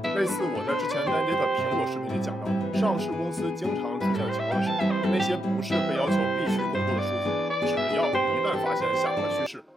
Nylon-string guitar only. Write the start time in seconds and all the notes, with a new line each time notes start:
0.03 E3 B3 D4 A4
0.28 B3 D4 A4
0.55 B2
0.69 B3 D4 A4
1.06 F3 A3 C4 G4
1.31 A3 C4 G4
1.58 C3
1.71 A3 C4 G4
2.09 A2 G3 C4 E4
2.45 G3 C4 E4
2.61 E3
2.73 G3 C4 E4
2.97 B3 D4 G#4
3.12 E3
3.37 B3 D4 G#4
3.64 B2 B3 D4 G#4
4.00 G3 C4 E4
4.15 A2
4.52 G3 C4 E4
4.67 E3
4.80 G3 C4 E4
5.03 G3 C4 E4
5.18 A2
5.43 G3 C4 E4
5.70 E3 G3 C4 E4
6.07 G3 E4
6.22 C3
6.46 G3 B3 E4
6.73 G2
6.87 G3 B3 E4
7.25 E3 B3 D4 G#4
7.61 B3 D4 G#4
7.76 B2
7.89 B3 D4 G#4
8.12 C4 D4 G4
8.27 E3
8.52 C4 D4 G4
8.80 E3
8.93 C4 D4 G4
9.16 C4 D4 A4
9.31 F3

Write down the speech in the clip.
类似我在之前 Dan Data 苹果视频里讲到的，上市公司经常出现的情况是，那些不是被要求必须公布的数字，只要一旦发现下滑趋势。